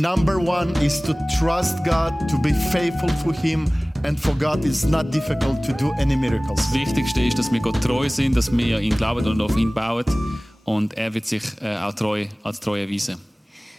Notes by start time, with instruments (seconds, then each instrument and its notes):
0.16 fingered electric bass D2, fm electric piano C#3 F#3 A3 E4, clean electric guitar E4 F#4 C#5, kick, closed hi-hat
0.46 soft synth lead C#5, muted clean electric guitar stroke, closed hi-hat, muted conga
0.61 fingered electric bass D2, clean electric guitar E4 F#4 C#5, soft synth lead D5, closed hi-hat
0.75 fingered electric bass D3, muted clean electric guitar stroke, kick, snare, clap, closed hi-hat, high conga
0.90 muted clean electric guitar stroke, closed hi-hat
1.04 clean electric guitar E4 F#4 C#5, soft synth lead F#5, closed hi-hat, low conga
1.19 fingered electric bass D2, muted clean electric guitar stroke, closed hi-hat
1.33 muted clean electric guitar stroke, kick, closed hi-hat
1.48 muted clean electric guitar stroke, closed hi-hat
1.62 fingered electric bass F#2, clean electric guitar E4 F#4 C#5, closed hi-hat, muted conga, low conga
1.77 muted clean electric guitar stroke, closed hi-hat
1.91 fingered electric bass C#2, soft synth lead G#5, muted clean electric guitar stroke, kick, snare, clap, closed hi-hat, high conga
2.06 clean electric guitar E4 F#4 C#5, closed hi-hat
2.20 fingered electric bass D#2, fm electric piano F#3 A3 C#4 E4, closed hi-hat, high conga
2.36 muted clean electric guitar stroke, closed hi-hat
2.49 fingered electric bass D2, fm electric piano F#3 A3 C#4 E4, soft synth lead F#5, muted clean electric guitar stroke, kick, closed hi-hat
2.65 clean electric guitar E4 F#4 C#5
2.79 clean electric guitar E4 F#4 C#5, closed hi-hat, muted conga
2.94 fingered electric bass D2, closed hi-hat
3.08 fingered electric bass D3, muted clean electric guitar stroke, kick, snare, clap, closed hi-hat, high conga
3.23 clean electric guitar E4 F#4 C#5, closed hi-hat
3.37 muted clean electric guitar stroke, closed hi-hat, low conga
3.53 fingered electric bass D2, muted clean electric guitar stroke, closed hi-hat
3.66 fingered electric bass E2, muted clean electric guitar stroke, kick, closed hi-hat, muted conga
3.81 muted clean electric guitar stroke, closed hi-hat
3.95 fingered electric bass C#2, closed hi-hat, muted conga, low conga
4.11 muted clean electric guitar stroke, closed hi-hat
4.24 fingered electric bass A1, muted clean electric guitar stroke, kick, snare, clap, closed hi-hat, high conga
4.40 muted clean electric guitar stroke, closed hi-hat
4.53 fingered electric bass A#1, fm electric piano F#3 A3 C#4 E4, clean electric guitar E4 F#4 C#5, closed hi-hat, high conga
4.70 closed hi-hat
4.82 fingered electric bass A1, fm electric piano G#3 B3 C#4 E4, clean electric guitar C#4 G#4 B4, kick, closed hi-hat
5.12 soft synth lead D#5, muted clean electric guitar stroke, closed hi-hat, muted conga
5.27 fingered electric bass A1, clean electric guitar C#4 G#4 B4, soft synth lead E5, closed hi-hat
5.40 fingered electric bass A2, muted clean electric guitar stroke, kick, snare, clap, closed hi-hat, high conga
5.56 muted clean electric guitar stroke, closed hi-hat
5.70 clean electric guitar C#4 G#4 B4, soft synth lead G#5, closed hi-hat, low conga
5.85 fingered electric bass A1, muted clean electric guitar stroke, closed hi-hat
5.98 soft synth lead A5, muted clean electric guitar stroke, kick, closed hi-hat
6.14 muted clean electric guitar stroke, closed hi-hat
6.28 fingered electric bass C#2, clean electric guitar C#4 G#4 B4, closed hi-hat, muted conga, low conga
6.43 muted clean electric guitar stroke, closed hi-hat
6.57 fingered electric bass G#1, muted clean electric guitar stroke, kick, snare, clap, closed hi-hat, high conga
6.72 clean electric guitar C#4 G#4 B4, closed hi-hat
6.86 fingered electric bass A#1, fm electric piano G#3 B3 C#4 E4, closed hi-hat, high conga
7.01 muted clean electric guitar stroke, closed hi-hat
7.15 fingered electric bass A1, fm electric piano G#3 B3 C#4 E4, muted clean electric guitar stroke, kick, closed hi-hat
7.31 clean electric guitar C#4 G#4 B4, closed hi-hat
7.44 clean electric guitar C#4 G#4 B4, closed hi-hat, muted conga
7.60 fingered electric bass A1, muted clean electric guitar stroke, closed hi-hat
7.74 fingered electric bass A2, muted clean electric guitar stroke, kick, snare, clap, closed hi-hat, high conga
7.89 clean electric guitar C#4 G#4 B4, closed hi-hat
8.03 muted clean electric guitar stroke, closed hi-hat, low conga
8.18 fingered electric bass A1, muted clean electric guitar stroke, closed hi-hat
8.32 fingered electric bass B1, muted clean electric guitar stroke, kick, closed hi-hat, muted conga
8.47 clean electric guitar C#4 G#4 B4, closed hi-hat
8.61 fingered electric bass G#1, clean electric guitar C#4 G#4 B4, closed hi-hat, muted conga, low conga
8.77 muted clean electric guitar stroke, closed hi-hat
8.90 fingered electric bass E1, muted clean electric guitar stroke, kick, snare, clap, closed hi-hat, high conga
9.06 muted clean electric guitar stroke, closed hi-hat
9.19 fingered electric bass D#2, fm electric piano G#3 B3 C#4 E4, clean electric guitar C#4 G#4 B4, open hi-hat, high conga
9.35 muted clean electric guitar stroke, closed hi-hat
9.48 fingered electric bass D2, fm electric piano F#3 A3 C#4 E4, clean electric guitar E4 F#4 C#5, soft synth lead D6, kick, snare, muted conga
10.07 fingered electric bass D2, fm electric piano F#3 A3 C#4 E4, clean electric guitar E4 F#4 C#5, soft synth lead D6, kick, crash, muted conga